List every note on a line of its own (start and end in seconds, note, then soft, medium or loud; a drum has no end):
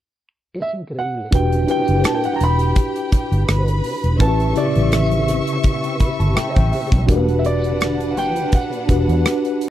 0.62 0.70 E5 medium
0.99 1.34 F#5 medium
1.31 1.64 E1 medium
1.31 1.62 D4 medium
1.31 1.62 F#4 medium
1.31 1.62 G4 medium
1.31 3.45 G4 medium
1.31 1.63 B4 medium
1.31 3.45 G5 medium
1.31 kick medium
1.31 closed hi-hat medium
1.35 1.69 G5 medium
1.52 closed hi-hat soft
1.67 2.86 D4 medium
1.67 2.86 E4 medium
1.67 2.87 G4 medium
1.67 2.87 B4 medium
1.67 2.06 G5 medium
1.67 closed hi-hat medium
1.88 2.03 F#1 medium
1.88 closed hi-hat soft
2.04 2.14 A5 medium
2.04 cross-stick medium
2.04 closed hi-hat medium
2.15 2.24 G5 medium
2.24 2.33 F#5 medium
2.24 closed hi-hat soft
2.33 2.41 G5 medium
2.33 2.41 A#5 medium
2.41 2.72 E1 medium
2.41 3.82 B5 loud
2.41 closed hi-hat medium
2.59 closed hi-hat soft
2.76 kick medium
2.76 closed hi-hat medium
2.96 closed hi-hat soft
3.12 muted fingered electric bass stroke soft
3.12 kick medium
3.12 closed hi-hat medium
3.32 3.46 G1 medium
3.32 closed hi-hat soft
3.48 3.80 G1 medium
3.48 4.19 B4 medium
3.48 4.19 B5 medium
3.48 cross-stick loud
3.48 closed hi-hat medium
3.68 closed hi-hat soft
3.84 open hi-hat medium
4.04 4.18 E1 medium
4.04 closed hi-hat soft
4.19 4.52 A1 loud
4.19 4.49 C#4 medium
4.19 4.50 E4 medium
4.19 4.50 G4 medium
4.19 4.51 B4 medium
4.19 7.05 E5 medium
4.19 4.57 A5 medium
4.19 7.04 C#6 medium
4.19 kick loud
4.19 closed hi-hat medium
4.40 closed hi-hat soft
4.55 5.74 C#3 medium
4.55 5.74 E4 medium
4.55 5.75 G4 medium
4.55 4.94 D5 medium
4.55 5.75 E5 medium
4.55 closed hi-hat medium
4.75 5.39 A1 medium
4.75 closed hi-hat soft
4.92 6.69 E5 medium
4.92 cross-stick medium
4.92 closed hi-hat medium
5.11 closed hi-hat soft
5.28 cross-stick soft
5.28 closed hi-hat medium
5.47 closed hi-hat soft
5.63 kick medium
5.63 closed hi-hat medium
5.84 closed hi-hat medium
6.00 6.18 B5 medium
6.00 muted fingered electric bass stroke soft
6.00 kick medium
6.00 closed hi-hat medium
6.20 6.34 G1 medium
6.20 6.35 A5 medium
6.20 closed hi-hat soft
6.36 6.54 G5 medium
6.36 muted fingered electric bass stroke soft
6.36 cross-stick loud
6.36 closed hi-hat medium
6.55 6.71 A1 medium
6.55 6.71 G5 medium
6.55 kick medium
6.55 closed hi-hat soft
6.72 7.06 E5 medium
6.72 open hi-hat medium
6.92 7.07 B1 medium
6.92 kick medium
6.92 closed hi-hat medium
7.07 8.26 D4 medium
7.07 9.68 D4 medium
7.07 8.26 F#4 medium
7.07 8.27 G4 medium
7.07 7.16 A#4 medium
7.07 9.68 B4 medium
7.07 9.68 F#5 medium
7.07 kick loud
7.07 closed hi-hat medium
7.16 8.31 B4 medium
7.29 closed hi-hat soft
7.39 7.45 E5 medium
7.45 8.20 D5 medium
7.45 closed hi-hat medium
7.64 closed hi-hat soft
7.81 cross-stick medium
7.81 closed hi-hat medium
8.00 closed hi-hat soft
8.17 8.65 F#1 medium
8.17 8.55 G5 medium
8.17 closed hi-hat medium
8.36 closed hi-hat soft
8.52 9.58 F#5 medium
8.52 kick medium
8.52 closed hi-hat medium
8.73 closed hi-hat soft
8.87 9.06 E1 medium
8.87 9.68 D4 medium
8.87 9.68 F#4 medium
8.87 9.68 G4 medium
8.87 9.68 B4 medium
8.87 kick medium
8.87 closed hi-hat medium
9.08 9.23 E2 medium
9.08 closed hi-hat soft
9.26 cross-stick loud
9.26 closed hi-hat medium
9.45 closed hi-hat soft
9.61 closed hi-hat medium